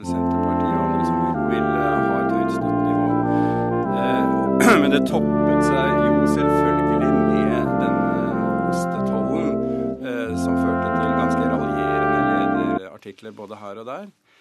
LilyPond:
<<
  \new Staff \with { instrumentName = "Trumpet" } { \time 4/4 \key f \major \tempo 4 = 94 a''2 f''2 | g''2 g''4 e''4 | d''2 d''4 e''4 | f''4 f''4 e''4. r8 |
f''2 f''2 | }
  \new Staff \with { instrumentName = "Flugelhorn" } { \time 4/4 \key f \major c'2 g'4. f'8 | f'8. e'16 d'8. f'16 e'4. r8 | d'2 a'4 g'8. f'16 | d'4 c'2 r4 |
c'2 g'4. f'8 | }
  \new Staff \with { instrumentName = "French horn" } { \time 4/4 \key f \major c'8 d'8 e'4 f'8 f'8 e'4 | d'4 d'4 c'4 c'4 | a2 a2 | a4 a8 f8 g8 a8 bes8 c'8 |
c'2 d'2 | }
  \new Staff \with { instrumentName = "Trombone" } { \clef bass \time 4/4 \key f \major a4 g8 f8 a2~ | a4 bes4 g8 a8 g4 | f2 f2 | f4 f4 g4. r8 |
a2 a2 | }
  \new Staff \with { instrumentName = "Tuba" } { \clef bass \time 4/4 \key f \major f,4 e,4 d,4 c,4 | bes,,2 c,2 | d,1 | c,2 c,4. r8 |
f,4 e,4 d,4 c,4 | }
>>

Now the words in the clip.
Senterpartiet og andre som vil, vil ha et høyt støttenivå. Men det toppet seg jo selvfølgelig med denne ostetollen, som førte til ganske raljerende lederartikler både her og der.